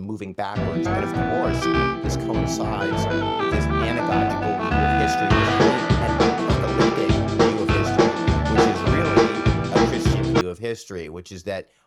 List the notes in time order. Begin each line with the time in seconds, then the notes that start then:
0.55 G1 G2 D3 E3 G3 B3 E4
0.73 E3 G3 B3 E4, muted upright bass stroke
0.84 G1 E3 G3 B3 E4
1.03 E3 G3 B3 E4, muted upright bass stroke
1.14 A1 G2 D3 E3 G3 B3 E4
1.33 E3 G3 B3 E4, muted upright bass stroke
1.44 B1 E3 G3 B3 E4
1.61 E3 G3 B3 E4 G4
1.73 C2 C3 E3 A3 E4 G4
1.91 A3 E4 G4, muted upright bass stroke
2.02 C2 E3 A3 E4 G4
2.21 A3 E4 G4, muted upright bass stroke
2.33 B1 C3 E3 A3 E4 G4
2.50 A3 E4 G4
2.63 A1 E3 A3 E4 G4
2.80 A3 E4 G4 B4, muted upright bass stroke
2.92 G1 G2 D3 E3 G3 B3 E4 A4
3.10 E3 G3 B3 E4 B4
3.22 E3 G3 B3 E4 A4
3.39 E3 G3 B3 E4 G4, muted upright bass stroke
3.51 D2 G2 D3 E3 G3 B3 E4
3.69 E3 G3 B3 E4 G4
3.81 E3 G3 B3 E4
3.99 E3 G3 B3 D4 E4, muted upright bass stroke
4.11 G1 G2 D3 E3 G3 B3 E4
4.29 E3 G3 B3 D4 E4
4.41 E3 G3 B3 E4
4.58 E3 G3 A3 B3 E4, muted upright bass stroke
4.70 D2 G2 D3 E3 G3 B3 E4
4.88 E3 G3 B3 E4
5.00 E3 G3 B3 E4
5.18 E3 G3 B3 E4
5.30 G1 G2 D3 E3 G3 A3 B3 E4, kick, crash
5.47 E3 G3 B3 E4, closed hi-hat
5.59 E3 G3 D4 E4, snare, closed hi-hat
5.78 E3 G3 B3 E4, muted upright bass stroke, closed hi-hat
5.89 D2 G2 D3 E3 G3 B3 E4, kick, closed hi-hat
6.07 E3 G3 B3 D4 E4, closed hi-hat
6.17 E3 G3 B3 E4, snare, closed hi-hat
6.36 E3 G3 A3 B3 E4, closed hi-hat
6.48 C2 C3 E3 G3 A3 E4 G4, kick, closed hi-hat
6.67 A3 E4 G4, closed hi-hat
6.77 E3 A3 E4 G4, snare, closed hi-hat
6.95 A3 E4 G4, closed hi-hat
7.08 G1 C3 E3 A3 E4 G4, kick, closed hi-hat
7.26 A3 E4 G4, closed hi-hat
7.38 E3 A3 E4 G4, snare, closed hi-hat
7.56 A3 E4 G4, muted upright bass stroke, closed hi-hat
7.68 G1 G2 D3 E3 G3 A3 B3 E4, kick, closed hi-hat
7.85 E3 G3 B3 E4, closed hi-hat
7.96 E3 G3 B3 D4 E4, snare, closed hi-hat
8.15 E3 G3 B3 E4, muted upright bass stroke, closed hi-hat
8.26 D2 G2 D3 E3 G3 B3 E4, kick, closed hi-hat
8.43 E3 G3 B3 D4 E4, closed hi-hat
8.55 E3 G3 B3 E4, snare, closed hi-hat
8.74 E3 G3 A3 B3 E4, closed hi-hat
8.84 G1 G2 D3 E3 G3 B3 E4, kick, closed hi-hat
9.04 E3 G3 B3 E4, closed hi-hat
9.15 E3 G3 E4, snare, closed hi-hat
9.32 E3 G3 B3 E4, muted upright bass stroke, closed hi-hat
9.44 A1 G2 D3 E3 G3 B3 E4, kick, closed hi-hat
9.64 E3 G3 B3 E4, muted upright bass stroke, closed hi-hat
9.75 B1 E3 G3 E4, snare, closed hi-hat
9.93 E3 G3 B3 E4, muted upright bass stroke, closed hi-hat
10.05 C2 C3 E3 A3 E4 G4, kick, closed hi-hat
10.23 A3 E4 G4, closed hi-hat
10.34 E3 E4 A#4, snare, closed hi-hat